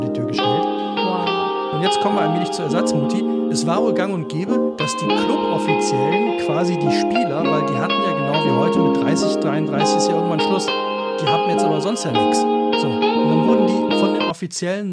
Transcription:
Already playing: fm electric piano G#3 D#4 G4 D#5
0.33 fm electric piano G#3 D#4
0.38 clean electric guitar G#4, fm electric piano C5 G5
0.97 clean electric guitar A#4
1.27 clean electric guitar G4
1.86 clean electric guitar G#4
2.12 fm electric piano G#3 D#4 G4 F5
2.69 fm electric piano A#3 D#4
2.74 fm electric piano G4 C5
3.75 fm electric piano A#3 D#4 G4 C5
4.48 fm electric piano A#3 D#4 G4 C5
4.80 clean electric guitar C5
5.04 fm electric piano G#3 D#4
5.09 fm electric piano F4 C5, clean electric guitar A#4
5.68 clean electric guitar G#4
6.12 clean electric guitar G#4
6.27 clean electric guitar F4
6.83 fm electric piano G#3 D#4 F4 F5
7.15 clean electric guitar F5
7.40 fm electric piano G#3 C#4
7.45 fm electric piano F4 A#4, clean electric guitar C#5
7.90 clean electric guitar C#5
8.34 clean electric guitar A#4
8.45 fm electric piano G#3 C#4 F4 A#4
8.75 fm electric piano G#3 C#4 F4 A#4
9.19 fm electric piano G#3 D#4 G4 D#5
9.76 fm electric piano G#3 D#4
9.80 clean electric guitar G#4, fm electric piano C5 G5
10.39 clean electric guitar A#4
10.68 clean electric guitar C5
11.27 clean electric guitar G#4
11.54 fm electric piano G#3 D#4 G4 F5
12.11 fm electric piano A#3 D#4
12.15 clean electric guitar G#4, fm electric piano C5 G5
12.73 clean electric guitar A#4
13.02 clean electric guitar A#4
13.15 fm electric piano A#3 D#4 G4 C5
13.45 fm electric piano A#3 D#4 G4 C5
13.62 clean electric guitar G#4
13.89 fm electric piano G#3 D#4 F4 D#5, clean electric guitar A#4
14.21 clean electric guitar C5

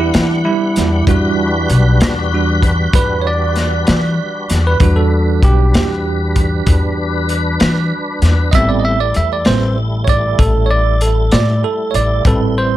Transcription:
Already playing: upright bass E2, tonewheel organ G3 B3 D4 F#5
0.00 tine electric piano E4
0.14 upright bass E3, snare, closed hi-hat
0.45 tine electric piano G3 E4
0.76 upright bass E2, snare, closed hi-hat
1.07 upright bass E2, tine electric piano G3 D4 F#4, tonewheel organ G3 D4 F#4 B4, kick, closed hi-hat
1.69 upright bass B1, closed hi-hat
2.01 upright bass E2, snare, closed hi-hat
2.34 tine electric piano G3 D4 F#4
2.62 kick, closed hi-hat
2.93 upright bass E2, tine electric piano B4, kick, closed hi-hat
3.22 tine electric piano C#5
3.27 tine electric piano D5
3.56 snare, closed hi-hat
3.87 upright bass E3, snare, closed hi-hat
4.49 upright bass E2, snare, closed hi-hat
4.67 tine electric piano B4
4.80 upright bass E2, tine electric piano G3 D4 F#4, tonewheel organ D4 B4, kick, closed hi-hat
4.96 tine electric piano A4
5.42 upright bass B1, tine electric piano G4, kick, closed hi-hat
5.74 upright bass E2, snare, closed hi-hat
6.36 kick, closed hi-hat
6.66 upright bass E2, kick, closed hi-hat
7.29 closed hi-hat
7.60 upright bass E3, snare, closed hi-hat
8.22 upright bass E2, snare, closed hi-hat
8.51 upright bass A1, tine electric piano G3 B3 D#5 E5, tonewheel organ G3 A3, kick, closed hi-hat
8.56 tine electric piano C4, tonewheel organ E4
8.69 tine electric piano D5
8.80 tine electric piano D#5
8.85 tine electric piano E5
9.00 tine electric piano D5
9.14 upright bass E2, tine electric piano E5, closed hi-hat
9.33 tine electric piano D5
9.45 upright bass A1, tine electric piano G3 C4 B4 C5, snare, closed hi-hat
10.04 tine electric piano C#5, kick, closed hi-hat
10.09 tine electric piano D5
10.39 upright bass A1, tine electric piano A4, kick, closed hi-hat
10.66 tine electric piano C#5
10.71 tine electric piano D5
11.01 tine electric piano A4, closed hi-hat
11.31 upright bass A2, tine electric piano D5, snare, closed hi-hat
11.64 tine electric piano A4
11.91 upright bass A1, tine electric piano C#5, closed hi-hat
11.95 tine electric piano D5
12.25 upright bass A1, tine electric piano G3 C4 A4 B4, tonewheel organ G3 E4, kick, closed hi-hat
12.58 tine electric piano C5

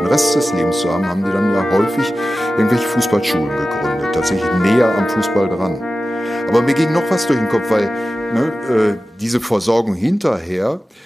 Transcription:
0.04 bassoon A#2, clarinet D4, french horn A4, oboe D5, flute F5
0.44 clarinet D4, french horn A#4, oboe D5, flute F5
1.03 oboe D#4
1.22 bassoon A#2, oboe F4
1.40 french horn A#3, clarinet D4, flute F5
1.60 bassoon A#2, oboe G4
1.79 french horn A#3, clarinet D4, oboe A4, flute F5
1.98 bassoon A#2, oboe A#4
2.16 french horn A#3, clarinet D4, oboe G4, flute F5
2.33 bassoon A#2, french horn A#3, clarinet D#4, oboe F4, flute F#5
2.54 french horn A#3, clarinet D#4, flute F#5
2.72 bassoon A#2, oboe D#4
2.89 french horn A#3, clarinet D#4, flute F#5
3.09 bassoon A#2
3.27 french horn A#3, oboe D4, clarinet D#4, flute F#5
3.46 bassoon A#2, oboe D#4
3.64 french horn A#3, clarinet D#4, flute F#5
3.83 bassoon A#2, oboe F4
4.01 french horn A#3, clarinet D#4, oboe F#4, flute F#5
4.21 bassoon A#2, oboe A#4
4.40 french horn A#3, clarinet D#4, oboe F#4, flute F#5
4.60 bassoon A#2, french horn A3, clarinet D#4, oboe F4, flute F5
4.78 french horn A3, clarinet D#4, flute F5
4.99 bassoon A#2, oboe D#4
5.17 french horn A3, clarinet D#4, flute F5
5.38 bassoon A#2
5.58 french horn A3, clarinet D#4, flute F5
5.78 bassoon A#2, french horn A#3, oboe A#3, clarinet D4, flute F5

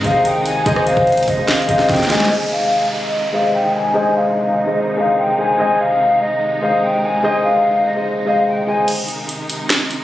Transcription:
Already playing: string section C3 D#3 G#3 D#4, grand piano G#3 G#4 C5 D#5
0.03 808-style bass G#1, grand piano G#3 G#4 C5 D#5, flute F5, kick, closed hi-hat
0.25 flute G5, closed hi-hat
0.46 flute G#5, closed hi-hat
0.65 808-style bass G#1, grand piano G#3 G#4 C5 D#5, soft synth lead C5, flute G#5, kick, closed hi-hat
0.76 cross-stick
0.86 flute F5, closed hi-hat
0.97 808-style bass G#1, kick
1.07 closed hi-hat
1.12 closed hi-hat
1.17 closed hi-hat
1.23 closed hi-hat
1.28 808-style bass G#1, flute D#5, kick, open hi-hat
1.37 grand piano G#3 G#4 C5 D#5
1.48 soft synth lead F5, snare, clap, closed hi-hat
1.55 closed hi-hat
1.62 closed hi-hat
1.68 808-style bass G#1, grand piano G#3 G#4 C5 D#5, soft synth lead D#5, flute F5, kick, closed hi-hat
1.79 snare
1.89 808-style bass G#1, flute G5, kick, snare, closed hi-hat
1.95 snare, closed hi-hat
2.00 snare, closed hi-hat
2.05 snare
2.09 grand piano G#3 G#4 C5 D#5, flute G#5, snare, closed hi-hat
2.15 snare
2.20 snare
2.25 snare
2.30 string section C3 D#3 G#3 D#4, grand piano G#3 G#4 C5 D#5, flute G#5, downlifter
2.51 flute F5
2.92 flute D#5
3.32 grand piano G#3 G#4 C5 D#5, flute F5
3.54 flute G5
3.74 flute G#5
3.94 grand piano G#3 G#4 C5 D#5, flute G#5
4.15 flute F5
4.56 flute D#5
4.66 grand piano G#3 G#4 C5 D#5
4.97 grand piano G#3 G#4 C5 D#5, flute F5
5.17 flute G5
5.38 grand piano G#3 G#4 C5 D#5, flute G#5
5.58 grand piano G#3 G#4 C5 D#5, flute G#5
5.80 flute F5
6.21 flute D#5
6.61 grand piano G#3 G#4 C5 D#5, flute F5
6.83 flute G5
7.03 flute G#5
7.23 grand piano G#3 G#4 C5 D#5, flute G#5
7.44 flute F5
7.85 flute D#5
7.94 grand piano G#3 G#4 C5 D#5
8.25 grand piano G#3 G#4 C5 D#5, flute F5
8.47 flute G5
8.66 grand piano G#3 G#4 C5 D#5, flute G#5
8.88 string section C3 D#3 G#3 D#4, closed hi-hat, crash
9.08 closed hi-hat
9.29 closed hi-hat
9.50 closed hi-hat
9.70 snare, clap, closed hi-hat
9.91 closed hi-hat

